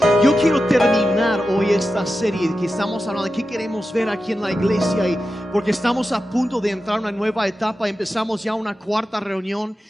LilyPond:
\new Staff \with { instrumentName = "Grand piano" } { \time 3/4 \key b \major \tempo 4 = 41 << { <gis' b' dis''>8 <cis'' dis'' gis''>2~ <cis'' dis'' gis''>8 | <b,, fis, fis b cis' dis' dis''>2. | } \\ { <b,, cis'>16 fis16 cis'16 dis'16 fis16 dis'16 fis16 dis'16 cis'16 dis'16 fis'16 cis'16 | r2. | } >> }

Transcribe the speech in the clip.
yo quiero terminar hoy esta serie que estamos hablando de qué queremos ver aquí en la iglesia porque estamos a punto de entrar a una nueva etapa, empezamos ya una cuarta reunión,